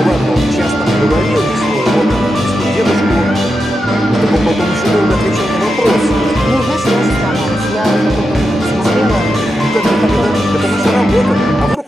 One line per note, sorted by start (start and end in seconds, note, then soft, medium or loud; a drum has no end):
0.00 0.30 C3 loud
0.00 0.10 G3 medium
0.00 0.34 C4 medium
0.00 0.36 C4 medium
0.00 0.34 G4 medium
0.00 0.35 G4 medium
0.00 0.34 D5 medium
0.10 1.34 D4 medium
0.10 kick medium
0.10 snare soft
0.10 closed hi-hat medium
0.35 0.79 D2 loud
0.35 1.60 D3 medium
0.35 2.10 F3 medium
0.35 2.10 E4 medium
0.35 2.10 D5 medium
0.35 kick loud
0.35 closed hi-hat loud
0.49 closed hi-hat soft
0.59 1.09 A3 medium
0.59 0.83 F5 medium
0.59 closed hi-hat medium
0.85 1.41 A1 loud
0.85 2.10 F3 medium
0.85 1.11 F5 medium
0.85 snare loud
0.85 closed hi-hat loud
1.10 1.84 A3 medium
1.10 1.37 C5 medium
1.10 kick medium
1.10 closed hi-hat medium
1.23 closed hi-hat medium
1.34 3.35 D4 medium
1.34 1.62 D5 loud
1.34 closed hi-hat loud
1.48 1.70 D2 medium
1.48 closed hi-hat medium
1.59 2.10 E4 medium
1.59 1.86 C5 medium
1.59 closed hi-hat medium
1.74 closed hi-hat medium
1.85 1.97 D2 medium
1.85 2.10 A3 medium
1.85 2.09 B4 medium
1.85 snare loud
1.85 closed hi-hat loud
1.98 2.09 D2 medium
1.98 closed hi-hat medium
2.10 2.76 G1 medium
2.10 2.34 G2 medium
2.10 4.34 B3 medium
2.10 4.34 G4 medium
2.10 2.36 B4 medium
2.10 6.32 D5 medium
2.10 kick loud
2.10 closed hi-hat medium
2.23 closed hi-hat soft
2.35 3.61 G2 medium
2.35 2.60 D5 loud
2.35 closed hi-hat loud
2.49 closed hi-hat soft
2.60 3.10 B3 medium
2.60 2.85 E5 loud
2.60 closed hi-hat medium
2.73 closed hi-hat medium
2.85 3.41 G2 loud
2.85 4.11 G3 medium
2.85 3.21 F5 loud
2.85 snare loud
2.85 closed hi-hat medium
3.10 3.84 B3 medium
3.10 kick loud
3.10 closed hi-hat medium
3.24 3.84 G5 loud
3.35 4.09 D4 medium
3.35 closed hi-hat loud
3.48 3.70 E1 medium
3.60 4.35 G4 medium
3.60 closed hi-hat medium
3.84 4.28 A1 loud
3.84 4.35 B3 medium
3.84 4.07 F5 loud
3.84 snare medium
4.09 5.34 D4 medium
4.09 snare loud
4.24 snare medium
4.33 4.79 D2 loud
4.33 5.60 D3 medium
4.33 6.32 F3 medium
4.33 6.32 E4 medium
4.33 kick loud
4.33 crash loud
4.49 closed hi-hat medium
4.60 5.09 A3 medium
4.60 4.83 F5 medium
4.60 closed hi-hat medium
4.85 5.40 A1 loud
4.85 6.10 F3 medium
4.85 5.11 F5 loud
4.85 snare loud
4.85 closed hi-hat loud
4.85 tambourine loud
5.10 5.84 A3 medium
5.10 5.37 C5 medium
5.10 kick medium
5.10 closed hi-hat medium
5.23 closed hi-hat soft
5.34 6.10 D4 medium
5.34 5.62 D5 medium
5.34 closed hi-hat loud
5.48 5.70 D2 medium
5.48 closed hi-hat medium
5.60 6.35 E4 medium
5.60 5.87 C5 medium
5.60 closed hi-hat medium
5.74 closed hi-hat medium
5.84 5.96 D2 loud
5.84 6.35 A3 medium
5.84 6.12 B4 medium
5.84 snare loud
5.84 closed hi-hat loud
5.84 tambourine loud
5.98 6.30 D2 medium
5.98 closed hi-hat medium
6.10 6.38 D4 medium
6.10 6.37 B4 medium
6.10 kick medium
6.10 snare soft
6.10 closed hi-hat medium
6.24 closed hi-hat soft
6.35 6.57 C2 loud
6.35 7.60 C3 medium
6.35 8.33 G3 medium
6.35 8.33 D4 medium
6.35 8.33 C5 medium
6.35 6.62 C5 loud
6.35 kick loud
6.35 closed hi-hat loud
6.49 closed hi-hat medium
6.60 7.09 C4 medium
6.60 6.85 D5 loud
6.60 closed hi-hat medium
6.74 closed hi-hat medium
6.85 7.39 C3 medium
6.85 8.10 G3 medium
6.85 7.24 F5 loud
6.85 snare loud
6.85 closed hi-hat loud
6.85 tambourine loud
7.10 7.83 C4 medium
7.10 kick loud
7.10 closed hi-hat medium
7.24 8.07 G5 medium
7.34 8.09 D4 medium
7.34 closed hi-hat loud
7.47 7.69 A1 loud
7.59 8.34 G4 medium
7.59 closed hi-hat medium
7.84 8.28 C3 medium
7.84 8.35 C4 medium
7.84 snare loud
7.84 closed hi-hat loud
7.84 tambourine loud
7.98 closed hi-hat soft
8.09 9.33 D4 medium
8.09 kick medium
8.09 closed hi-hat medium
8.34 8.78 D2 loud
8.34 9.59 D3 medium
8.34 10.07 F3 medium
8.34 10.07 E4 medium
8.34 11.75 D5 medium
8.34 kick loud
8.34 closed hi-hat loud
8.48 closed hi-hat soft
8.59 9.09 A3 medium
8.59 8.69 F5 loud
8.59 closed hi-hat medium
8.84 9.39 A1 medium
8.84 10.09 F3 medium
8.84 9.08 F5 loud
8.84 snare loud
8.84 closed hi-hat medium
8.84 tambourine loud
9.09 9.82 A3 medium
9.09 9.36 C5 medium
9.09 kick loud
9.09 closed hi-hat medium
9.22 closed hi-hat soft
9.34 11.33 D4 medium
9.34 9.41 D5 loud
9.34 closed hi-hat loud
9.47 9.69 D2 medium
9.47 closed hi-hat soft
9.59 10.09 E4 medium
9.59 9.83 C5 medium
9.59 closed hi-hat medium
9.72 closed hi-hat medium
9.83 9.95 D2 medium
9.83 10.09 A3 medium
9.83 10.08 B4 medium
9.83 snare loud
9.83 closed hi-hat medium
9.83 tambourine loud
9.97 10.08 A1 medium
9.97 closed hi-hat medium
10.09 10.74 G1 loud
10.09 10.33 G2 medium
10.09 11.75 B3 medium
10.09 11.75 G4 medium
10.09 10.32 B4 medium
10.09 kick loud
10.09 closed hi-hat medium
10.22 closed hi-hat medium
10.34 11.59 G2 medium
10.34 10.59 D5 loud
10.34 closed hi-hat loud
10.47 closed hi-hat soft
10.58 11.07 B3 medium
10.58 10.85 F5 loud
10.58 closed hi-hat medium
10.72 closed hi-hat medium
10.83 11.38 G2 medium
10.83 11.75 G3 medium
10.83 11.20 E5 loud
10.83 snare loud
10.83 closed hi-hat loud
10.83 tambourine loud
11.08 11.75 B3 medium
11.08 kick medium
11.08 closed hi-hat medium
11.25 11.75 D5 medium
11.34 11.75 D4 medium
11.34 snare medium
11.46 11.57 E1 medium
11.46 high tom medium
11.58 11.75 A1 medium
11.58 11.75 G4 medium
11.58 kick medium
11.71 mid tom medium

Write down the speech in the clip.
ладно, он час там говорил, несло его там, несло дедушку, Но так он потом еще долго отвечал на вопросы. Ну, знаешь, я уже сломалась. Я какое-то время посмотрела. Лиза, Лиза. Ну как же так? Это, это наша работа. А вдруг